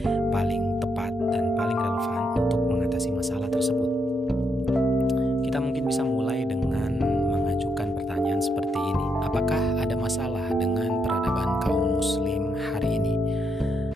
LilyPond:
<<
  \new Staff \with { instrumentName = "Tine electric piano" } { \time 6/8 \key g \dorian \tempo 4. = 52 << { r2 <c''' f'''>16 <a'' d'''>16 <g'' c'''>16 <f'' bes''>16~ | <f'' bes''>16 r2 r8. | r2. | r2 r16 <a'' d'''>16 <g'' c'''>16 <e'' a''>16~ |
<e'' a''>16 r4. r16 <e'' a''>16 <b'' e'''>16 <a'' d'''>16 <f'' b''>16~ | <f'' b''>16 r2 r8. | } \\ { <bes g' a' f''>4 r8 <bes g' a' e'' f''>4 r8 | <c' a' bes' d''>4 r8 <c' a' bes' d''>4 r8 | <c' g' bes' d'' e''>4 r8 <c' g' bes' g''>4 r8 | <d' g' a' f''>4 r8 <d' g' a' f'' g''>4 r8 |
<b f' a' e''>4 r8 <b f' a' g''>4 r8 | <d' a' bes' e''>4 r8 <cis' g' a' e''>4 r8 | } >> }
  \new Staff \with { instrumentName = "Tine electric piano" } { \clef bass \time 6/8 \key g \dorian g,4. r4. | bes,4. r4. | c4. r4. | r2. |
g,4. r4. | c4. a,4. | }
  \new Staff \with { instrumentName = "Fingered electric bass" } { \clef bass \time 6/8 \key g \dorian g,,2~ g,,8 a,,8 | bes,,2~ bes,,8 b,,8 | c,2~ c,8 e,,8 | f,,2~ f,,8 ges,,8 |
g,,2~ g,,8 b,,8 | c,4. a,,4 cis,8 | }
>>